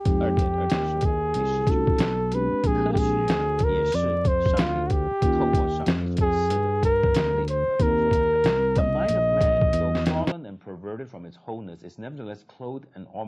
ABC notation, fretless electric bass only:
X:1
M:4/4
L:1/16
Q:"Swing 16ths" 1/4=93
K:Fm
V:1 name="Fretless electric bass" clef=bass
F,,4 E,,4 C,,4 =B,,,3 z | B,,,4 =D,,4 F,,4 D,,3 z | E,,4 F,,4 G,,4 =D,,3 z | E,,4 C,,4 B,,,4 =E,,3 z |]